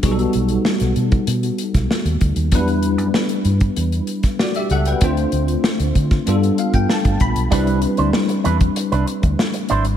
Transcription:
<<
  \new Staff \with { instrumentName = "Tine electric piano" } { \time 4/4 \key e \minor \tempo 4 = 96 << { r1 | r2. <fis' d''>16 <g' e''>16 <a' fis''>16 <b' g''>16~ | <b' g''>16 r2 r16 f''16 g''16 a''8 b''8 | r1 | } \\ { <g b dis' fis' aes' a'>1 | <fis g b d' e' b'>2. r4 | <a c' d' f' c''>2 <g b d' f' a'>2 | <g c' d' e' b'>1 | } >> }
  \new Staff \with { instrumentName = "Clean electric guitar" } { \time 4/4 \key e \minor r1 | r1 | r1 | <d' e' b'>8 r16 <d' e' c''>16 r8 <d' e' b'>16 r8 <d' e' b'>16 r4 <d' e' c''>16 r16 | }
  \new Staff \with { instrumentName = "Fingered electric bass" } { \clef bass \time 4/4 \key e \minor b,,8 b,,8 r16 b,,16 b,8 b,8 r16 b,,16 r16 dis,16 d,16 dis,16 | e,8. fis,16 r8 g,8 e,8 r4 cis,8 | d,8 d,8 r16 d,16 d8 g,8 r16 g,16 r16 g,,16 bes,,16 b,,16 | c,8. d,16 r8 e,8 r16 c,16 r16 d,16 r8 aes,,8 | }
  \new DrumStaff \with { instrumentName = "Drums" } \drummode { \time 4/4 <hh bd>16 hh16 hh16 hh16 sn16 <hh sn>16 hh16 <hh bd>16 hh16 hh16 hh16 <hh bd sn>16 sn16 hh16 <hh bd>16 hh16 | <hh bd>16 hh16 hh16 hh16 sn16 hh16 hh16 <hh bd>16 hh16 hh16 hh16 <hh bd sn>16 sn16 hh16 hh16 hh16 | <hh bd>16 hh16 hh16 hh16 sn16 hh16 <hh bd>16 <hh bd sn>16 hh16 hh16 hh16 <hh bd>16 sn16 <hh bd>16 <hh bd>16 hh16 | <hh bd>16 hh16 hh16 hh16 sn16 hh16 hh16 <hh bd>16 hh16 hh16 hh16 <hh bd>16 sn16 hh16 hh16 hh16 | }
>>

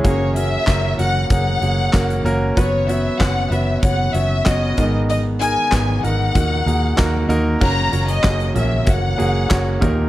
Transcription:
<<
  \new Staff \with { instrumentName = "Violin section" } { \time 4/4 \key fis \mixolydian \tempo 4 = 95 cis''8 e''4 fis''8 fis''4. r8 | cis''8 e''8 fis''8 e''8 fis''8 e''8 dis''8. r16 | dis''8 gis''4 fis''2 r8 | ais''8. dis''8. e''8 fis''4. r8 | }
  \new Staff \with { instrumentName = "Grand piano" } { \time 4/4 \key fis \mixolydian <ais cis' fis' gis'>8 <ais cis' fis' ais'>8 <ais cis' fis' ais'>8 <ais cis' fis' ais'>8 <ais cis' fis' gis'>8 <ais cis' fis' gis'>8 <ais cis' fis' ais'>8 <ais cis' fis' ais'>8 | <b cis' fis' b'>8 <b cis' fis' cis''>8 <b cis' fis' b'>8 <b cis' fis' b'>8 <b cis' fis' cis''>8 <b cis' fis' cis''>8 <b cis' fis' cis''>8 <b dis' gis' ais'>8~ | <b dis' gis' ais'>8 <b dis' gis' ais'>8 <b dis' gis' b'>8 <b dis' gis' ais'>8 <ais dis' fis' ais'>8 <ais dis' fis' gis'>8 <ais dis' fis' ais'>8 <ais dis' fis' ais'>8 | <ais cis' fis' ais'>8 <ais cis' fis' cis''>8 <ais cis' fis' gis'>8 <ais cis' fis' ais'>8 <ais cis' fis' cis''>8 <ais cis' fis' gis'>8 <ais cis' fis' cis''>8 <ais dis' g' ais'>8 | }
  \new Staff \with { instrumentName = "Grand piano" } { \clef bass \time 4/4 \key fis \mixolydian cis4. r2 r8 | fis4. r2 <gis, dis>8~ | <gis, dis>4 r4 ais,4. r8 | cis4. r2 ais,8 | }
  \new Staff \with { instrumentName = "Fingered electric bass" } { \clef bass \time 4/4 \key fis \mixolydian fis,,4 fis,,8 fis,,8 fis,,8 fis,,8 fis,,8 fis,,8 | fis,,4 fis,,8 fis,,8 fis,,8 fis,,8 fis,,8 gis,,8~ | gis,,4 gis,,8 gis,,8 dis,8 dis,8 dis,8 dis,8 | fis,,8 fis,,8 fis,,8 ais,,8 fis,,8 fis,,8 fis,,8 dis,8 | }
  \new DrumStaff \with { instrumentName = "Drums" } \drummode { \time 4/4 <hh bd>8 hh8 <hc hh bd sn>8 hh8 <hh bd>8 hh8 <hc hh bd sn>16 hh16 hh8 | <hh bd>8 hh8 <hc hh bd sn>8 hh8 <hh bd>8 hh8 <hc hh bd sn>8 <hh bd>8 | hh8 hh8 <hc hh bd sn>8 hh8 <hh bd>8 hh8 <hc hh bd sn>8 hh8 | <cymc bd>8 hh16 hh16 <hc hh bd sn>16 hh16 <hh tomfh>8 <hh bd>8 hh8 <hc hh bd sn>8 <hh bd tomfh>8 | }
>>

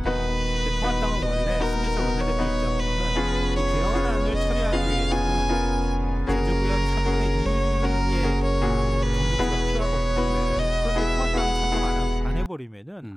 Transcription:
<<
  \new Staff \with { instrumentName = "Violin" } { \time 4/4 \key fis \major \tempo 4 = 77 b'4. dis''8 ais'8. cis''8. b'8~ | b'8 cis''4 dis''8 eis''8 gis''4 r8 | ais'4. cis''8 ais'8. cis''8. b'8~ | b'8 cis''4 dis''8 e''8 fis''4 r8 | }
  \new Staff \with { instrumentName = "Grand piano" } { \time 4/4 \key fis \major <b dis' fis' b'>4 <b dis' fis' b'>4 <b dis' fis' ais'>8 <b dis' fis' ais'>8 <b dis' fis' b'>4 | <b cis' eis' gis'>4 <b cis' eis' gis'>4 <b cis' eis' gis'>8 <b cis' eis' gis'>8 <b cis' eis' ais'>4 | <ais cis' fis' gis'>4 <ais cis' fis' gis'>4 <ais cis' fis' ais'>8 <ais cis' fis' gis'>8 <ais, cis' fis' gis'>4 | <b e' fis' gis'>4 <b e' fis' b'>4 <b e' fis' gis'>8 <b e' fis' gis'>8 <b e' fis' gis'>4 | }
  \new Staff \with { instrumentName = "Grand piano" } { \clef bass \time 4/4 \key fis \major dis4. r2 r8 | eis4. r2 r8 | cis4. r2 r8 | b,4. r2 r8 | }
  \new Staff \with { instrumentName = "Sub bass" } { \clef bass \time 4/4 \key fis \major dis,,4. dis,,2~ dis,,8 | eis,,4. eis,,2~ eis,,8 | fis,,4. fis,,2~ fis,,8 | e,,4. e,,2~ e,,8 | }
>>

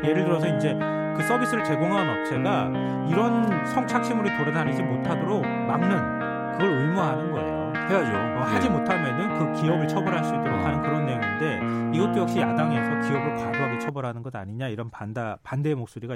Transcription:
\new Staff \with { instrumentName = "Clean electric guitar" } { \time 6/8 \key ees \mixolydian \tempo 4. = 52 <ees ees' aes' bes'>8 aes8 ees'8 aes'8 ees'8 bes'8 | c8 g8 bes8 ees'8 bes8 bes'8 | c8 g8 bes8 ees'8 bes8 bes'8 | ees8 ees8 bes8 ees'8 bes8 aes'8 |
ees8 ees8 bes8 ees'8 bes8 aes'8 | bes,8 f8 bes8 des'8 bes8 f'8 | }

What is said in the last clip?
예를 들어서 이제 그 서비스를 제공하는 업체가 이런 성착취물이 돌아다니지 못하도록 막는 그걸 의무화하는 거예요. 해야죠. 어, 하지 예. 못하면은 그 기업을 처벌할 수 있도록 어. 하는 그런 내용인데 이것도 역시 야당에서 기업을 과도하게 처벌하는 것 아니냐 이런 반다 반대의 목소리가